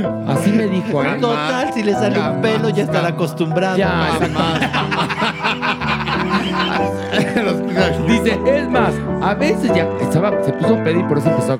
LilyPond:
<<
  \new Staff \with { instrumentName = "Felt piano" } { \time 6/8 \key e \minor \tempo 4. = 63 << { e''8 c''4 c''4 g''8 | fis''8 e''4 dis''4 fis''8 | e''2 r4 | r4. g''4 r8 |
e''8 b'4 d''4 r8 | e''4 d''8 e''4 e''8 | } \\ { c''4. r4. | dis''4. r4. | g'2 r4 | r4. <b' d''>4. |
<g' b'>8 <e' g'>4 <fis' a'>4. | <g' b'>4. <a' c''>4 b'8 | } >> }
  \new Staff \with { instrumentName = "Felt piano" } { \time 6/8 \key e \minor a,8 e8 a8 c'4 e'8 | b,8 fis8 dis8 fis'4 b'8 | e,8 b,8 d8 g4 b8 | d,8 <fis d' e'>8 <fis d' e'>8 g,8 <g b d'>8 <g b d'>8 |
e,8 <g b>8 <g b e'>8 d,8 <fis a d'>8 <fis a d'>8 | g,8 <g b d'>8 <g b d'>8 a,8 <a c' e'>8 <a c' e'>8 | }
>>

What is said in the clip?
Así me dijo, ¿eh? Total, si le sale un jamás, pelo, ya estará jamás. acostumbrado. Ya, Jamás, jamás. Dice, es más, a veces ya estaba, se puso a pedir, por eso empezó a